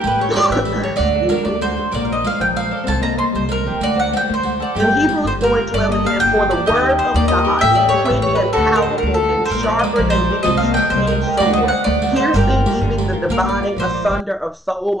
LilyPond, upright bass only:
\new Staff \with { instrumentName = "Upright bass" } { \clef bass \time 6/8 \key g \minor \tempo 4. = 127 a,,4. a,,4. | d,4. d,4. | bes,,4. bes,,4. | c,4. c,4. |
d,4. d,4. | g,,4. g,,4. | g,,4. g,,4. | ees,4. ees,4. |
a,,4. a,,4. | d,4. d,4. | bes,,4. bes,,4. | c,4. c,4. |
d,4. d,4. | g,,4. g,,4. | \key bes \major bes,,4. bes,,4 a,,8 | }